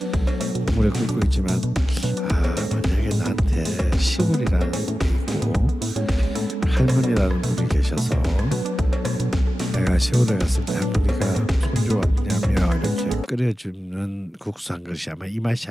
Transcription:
Already playing: F#3 B3 D4 B4
0.01 D4, closed hi-hat
0.12 B1 F#3 A3 B3 D4 A4, kick, closed hi-hat
0.27 D4, closed hi-hat, cowbell
0.40 B2 A3, open hi-hat, cowbell
0.55 B2 F#4, closed hi-hat
0.67 B1 A3, kick, snare, closed hi-hat
0.82 A4
0.94 B2 A3, snare, open hi-hat
1.09 B2 D4, closed hi-hat
1.22 B1 A3, kick, closed hi-hat
1.36 D4, closed hi-hat
1.48 B2 A3, open hi-hat
1.63 B2 F#4, closed hi-hat
1.76 B1 A3, kick, snare, closed hi-hat
1.90 A4, closed hi-hat
2.03 B2 F#3 A3 B3 D4 B4, open hi-hat
2.17 D4, closed hi-hat
2.30 A1 G#3 B3 C#4 G#4 A4, kick, closed hi-hat
2.44 B3, closed hi-hat, cowbell
2.57 A2 G#3, open hi-hat, cowbell
2.71 A2 C#4, closed hi-hat, cowbell
2.84 A1 G#3, kick, snare, closed hi-hat
2.99 E4
3.11 A2 G#3, open hi-hat
3.25 A2 B3, closed hi-hat
3.38 A1 G#3, kick, closed hi-hat
3.53 B3, closed hi-hat
3.65 A2 G#3, open hi-hat
3.79 A2 C#4, kick, closed hi-hat, cowbell
3.92 A1 G#3, kick, snare, closed hi-hat
4.07 E4, closed hi-hat
4.19 A2 G#3 B3 C#4 B4, open hi-hat
4.34 B3, closed hi-hat
4.45 A1 G#3 B3 C#4 G#4 A4, kick, closed hi-hat
4.61 B3, closed hi-hat, cowbell
4.73 A2 G#3, open hi-hat, cowbell
4.88 A2 C#4, closed hi-hat
5.00 A1 G#3, kick, snare, closed hi-hat
5.15 E4
5.27 A2 G#3, snare, open hi-hat
5.42 A2 B3, closed hi-hat
5.54 A1 G#3, kick, closed hi-hat
5.69 B3, closed hi-hat
5.81 A2 B3, open hi-hat
5.95 A2 G#3 B3 C#4 C#5, closed hi-hat
6.09 A1 B3, kick, snare, closed hi-hat
6.23 G#3, closed hi-hat
6.35 A2 G#3 B3 C#4 E4 A4, open hi-hat
6.50 G#3, closed hi-hat
6.61 B1 F#3 A3 B3 D4 A4, kick, closed hi-hat
6.77 D4, closed hi-hat, cowbell
6.88 B2 A3, cross-stick, open hi-hat, cowbell
7.03 B2 D4, closed hi-hat, cowbell
7.16 B1 A3, kick, snare, closed hi-hat
7.30 A4, cross-stick
7.43 B2 A3, open hi-hat
7.58 B2 D4, closed hi-hat
7.71 B1 A3, kick, closed hi-hat
7.85 D4, closed hi-hat
7.97 B2 A3, open hi-hat
8.12 B2 D4, kick, closed hi-hat, cowbell
8.24 B1 A3, kick, snare, closed hi-hat
8.38 A4, cross-stick, closed hi-hat
8.51 B2 F#3 A3 B3 D4 B4, open hi-hat
8.65 D4, closed hi-hat
8.78 B1 F#3 A3 B3 D4 A4, kick, closed hi-hat
8.93 D4, closed hi-hat, cowbell
9.05 B2 A3, cross-stick, open hi-hat, cowbell
9.19 B2 D4, closed hi-hat
9.33 B1 A3, kick, snare, closed hi-hat
9.47 A4
9.59 B2 A3, snare, open hi-hat
9.74 B2 D4, closed hi-hat
9.87 B1 A3, kick, closed hi-hat
10.01 D4, closed hi-hat
10.13 B2 A3, open hi-hat
10.28 B2 D4, closed hi-hat
10.40 B1 A3, kick, snare, closed hi-hat
10.55 A4, closed hi-hat
10.67 B2 F#3 A3 B3 D4 B4, open hi-hat
10.82 D4, closed hi-hat
10.94 A1 G#3 B3 C#4 G#4 A4, kick, closed hi-hat
11.09 B3, closed hi-hat, cowbell
11.21 A2 G#3, cross-stick, open hi-hat, cowbell
11.35 A2 B3, closed hi-hat, cowbell
11.49 A1 G#3, kick, snare, closed hi-hat
11.63 E4, cross-stick
11.75 A2 G#3, open hi-hat
11.89 A2 B3, closed hi-hat
12.03 A1 G#3, kick, closed hi-hat
12.17 B3, closed hi-hat
12.29 A2 G#3, open hi-hat
12.43 A2 B3, kick, closed hi-hat, cowbell
12.57 A1 G#3, kick, snare, closed hi-hat
12.71 E4, cross-stick, closed hi-hat
12.83 A2 G#3 B3 C#4 B4, open hi-hat
12.98 B3, closed hi-hat
13.09 A1 G#3 B3 C#4 G#4 A4, closed hi-hat
13.24 cowbell

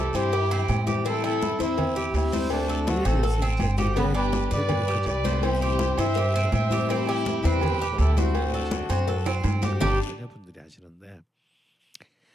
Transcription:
Already playing: E3 G3 G4
0.00 C4 E4 A4
0.13 G2 E3 G3 C4 E4 G4 C5, low agogo, short guiro
0.32 G4, muted steel-string acoustic guitar stroke, cowbell, high conga, long guiro
0.51 C4, high conga, low agogo
0.68 A2, cowbell, high conga, low timbale, low agogo, short guiro
0.86 E3 G3 C4 E4 G4, cowbell, high conga, short guiro
1.05 E3 G3 C4 E4 A4, cowbell, high conga, low agogo, long guiro
1.24 E4 A4, high conga, low agogo
1.41 E3 G3 C4 E4, cowbell, high conga, short guiro
1.59 E2 G3 C4 E4 C5, short guiro
1.63 E4
1.78 muted steel-string acoustic guitar stroke, cowbell, high conga, low conga, low agogo, long guiro
1.96 G4, high conga
2.14 D2 C4 E4, cowbell, high conga, low timbale, low agogo, short guiro
2.32 G3 C4 E4 C5, cowbell, high conga, short guiro
2.50 D3 A3 C4 D4 F#4, cowbell, low agogo, long guiro
2.68 A4, high conga
2.87 D3 A3 C4 D4 F#4, cowbell, high conga, low agogo, short guiro
3.04 A1 A3 C4 F#4 A4 C5, low agogo, short guiro
3.23 A4, muted steel-string acoustic guitar stroke, cowbell, high conga, long guiro
3.41 C4, high conga, low agogo
3.59 G1, cowbell, high conga, low agogo, short guiro
3.78 A3 C4 F#4 G4, cowbell, high conga, short guiro
3.96 B2 D3 G3 B3 G4 B4, cowbell, high conga, low agogo, long guiro
4.14 D4 G4 B4, high conga, low agogo
4.32 D3 G3 B3 G4, cowbell, high conga, short guiro
4.51 G2 D3 G3 B3 G4 B4 D5, short guiro
4.69 muted steel-string acoustic guitar stroke, cowbell, high conga, low conga, low agogo, long guiro
4.87 G4, high conga
5.05 C2 B4 D5, cowbell, high conga, low agogo, short guiro
5.24 D3 G3 B3 G4 C5, cowbell, high conga, short guiro
5.42 C3 E3 G3 C4 E4 G4 C5, cowbell, high conga, low agogo, long guiro
5.60 G4 C5, high conga
5.79 E3 G3 C4 E4, cowbell, high conga, low agogo, short guiro
5.97 G2 E3 G3 C4 E4 C5 E5, low agogo, short guiro
6.16 G4, muted steel-string acoustic guitar stroke, cowbell, high conga, long guiro
6.34 C4, high conga, low agogo
6.52 A2 C5 E5, cowbell, high conga, low timbale, low agogo, short guiro
6.70 E3 G3 C4 E4 G4, cowbell, high conga, short guiro
6.89 E3 G3 C4 E4 G4, cowbell, high conga, low agogo, long guiro
7.07 E4 G4, high conga, low agogo
7.25 E3 G3 C4 E4, cowbell, high conga, short guiro
7.43 E2 G3 C4 E4 G4 B4, short guiro
7.61 muted steel-string acoustic guitar stroke, cowbell, high conga, low conga, low agogo, long guiro
7.81 G4, high conga
7.98 D2 E4 A4, cowbell, high conga, low timbale, low agogo, short guiro
8.17 G3 C4 D4 E4 F#4 C5, cowbell, high conga, short guiro
8.35 D3 A3 C4 F#4, cowbell, high conga, low agogo, long guiro
8.54 A4, high conga
8.71 D3 A3 C4 F#4, cowbell, high conga, low agogo, short guiro
8.89 F#2 A3 C4 F#4 C5, low agogo, short guiro
9.08 A4, muted steel-string acoustic guitar stroke, cowbell, high conga, long guiro
9.26 C4, high conga, high timbale, low agogo
9.44 G2, cowbell, high conga, high timbale, low agogo, short guiro
9.62 A3 C4 F#4 G4, cowbell, high conga, low timbale, short guiro
9.80 G1 G2 B2 D3 G3 B3 D4 G4, low bongo, low conga, low timbale, long guiro

